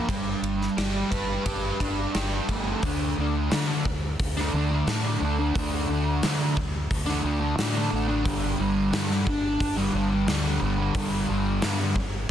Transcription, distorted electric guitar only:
Already playing: D4
0.09 G3
0.77 G4
1.11 B4
1.46 G4
1.80 D4
2.15 G4
2.50 A3
2.82 D3 A3 D4
3.17 D3 A3 D4
3.51 D3 A3 D4
3.67 A3 D4
3.86 muted distorted electric guitar stroke
4.37 A3 D4
4.53 D3 A3 D4
4.71 A3 D4
4.88 D3 A3 D4
5.04 A3 D4
5.21 D3 A3 D4
5.39 A3 D4
5.55 D3 A3 D4
5.89 D3 A3 D4
6.23 D3 A3 D4
6.39 A3 D4
6.58 muted distorted electric guitar stroke
7.06 A3 D4
7.23 D3 A3 D4
7.40 A3 D4
7.56 D3 A3 D4
7.74 A3 D4
7.91 D3 A3 D4
8.07 A3 D4
8.24 G2 D3 G3
8.58 G2 D3 G3
8.91 G2 D3 G3
9.09 D3 G3
9.27 muted distorted electric guitar stroke
9.77 D3 G3
9.93 G2 D3 G3
10.10 D3 G3
10.27 G2 D3 G3
10.44 D3 G3
10.61 G2 D3 G3
10.78 D3 G3
10.95 G2 D3 G3
11.28 G2 D3 G3
11.62 G2 D3 G3
11.79 D3 G3
11.96 muted distorted electric guitar stroke

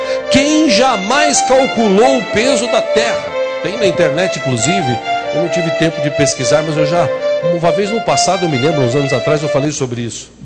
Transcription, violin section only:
Already playing: C5
0.26 D5
0.47 C5
0.68 D5
0.90 F5
1.12 F5
1.34 G5
1.56 F5
1.78 D5
1.99 E5
2.43 D5
2.64 E5
2.86 D5
3.30 C5
3.73 D5
3.95 C5
4.17 E5
4.60 F5
4.82 G5
5.04 F5
5.26 D5
5.47 E5
5.90 D5
6.12 E5
6.34 D5
6.77 C5
7.21 D5
7.42 C5
7.64 D5
7.86 F5
8.08 F5
8.30 G5
8.52 F5
8.73 D5
8.95 E5
9.39 D5
9.60 E5

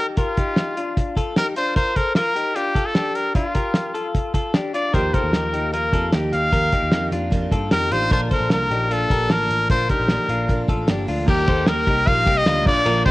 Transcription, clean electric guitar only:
Already playing: D#4 G4
0.18 G4 A#4
0.37 D#4 G4
0.77 D4 F4
1.17 F4 A4
1.37 D#4 G4
1.56 D4 F4
1.76 F4 A#4
1.96 A4 C5
2.16 F4 A#4
2.35 D#4 G4
2.56 D4 F4
2.76 F4 A4
2.95 D4 G4
3.35 D4 F4
3.55 G4 A#4
3.95 F4 A4
4.34 F4 A4
4.54 D4 G4
4.74 D4 F4
4.94 G4 A#4
5.14 A4 C5
5.34 G4 A#4
5.54 D#4 G4
5.74 A#3 F4
5.93 F4 A4
6.13 D#4 G4
6.53 G4 A#4
6.72 D#4 G4
7.13 D4 F4
7.52 F4 A4
7.72 D#4 G4
7.92 D4 F4
8.11 F4 A#4
8.31 A4 C5
8.51 F4 A#4
8.71 D#4 G4
8.91 D4 F4
9.11 G4 A#4
9.30 F4 A5
9.70 F4 A#4
9.90 D#4 G4
10.30 D4 F4
10.69 F4 A4
10.89 D4 G4
11.08 D4 F4
11.28 G4 A#4
11.48 A4 C5
11.68 G4 A#4
11.87 D#4 G4
12.07 A#3 F4
12.26 D#4 G4
12.46 D4 F4
12.86 F4 A#4
13.06 D#4 G4

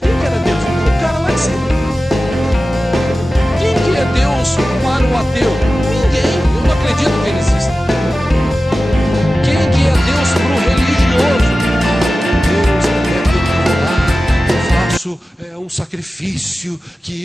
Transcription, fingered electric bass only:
0.05 F1
0.46 G#1
0.67 F1
0.87 C2
1.08 F1
1.28 B1
1.49 F1
1.70 D#2
1.92 F1
2.13 G#1
2.33 F1
2.52 A#1
2.95 F1
3.35 F1
3.78 G#1
3.99 F1
4.17 C2
4.40 F1
4.60 B1
4.79 F1
5.00 D#2
5.20 F1
5.40 G#1
5.62 G#1
6.04 F1
6.45 D#2
6.66 F1
7.08 G#1
7.28 F1
7.48 C2
7.69 F1
7.90 B1
8.12 F1
8.30 D#2
8.53 F1
8.74 G#1
8.93 G#1
9.35 F1
9.75 D#2
9.95 F2
10.68 F2
10.78 F2
10.99 F2
11.39 A#1
12.34 F2
12.44 F2
12.64 A#1
13.26 F1
13.98 F1
14.09 F1
14.28 F1
14.70 A#1

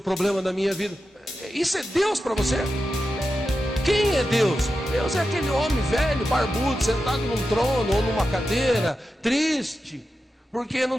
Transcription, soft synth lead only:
2.38 G4
2.77 G4
3.18 D5
3.45 C5
4.00 A#4
4.56 A#4
5.12 G4
6.80 G#4
7.92 C5
8.21 A#4
8.76 D5

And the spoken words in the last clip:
problema da minha vida. Isso é Deus para você? Quem é Deus? Deus é aquele homem velho, barbudo, sentado num trono ou numa cadeira, triste porque não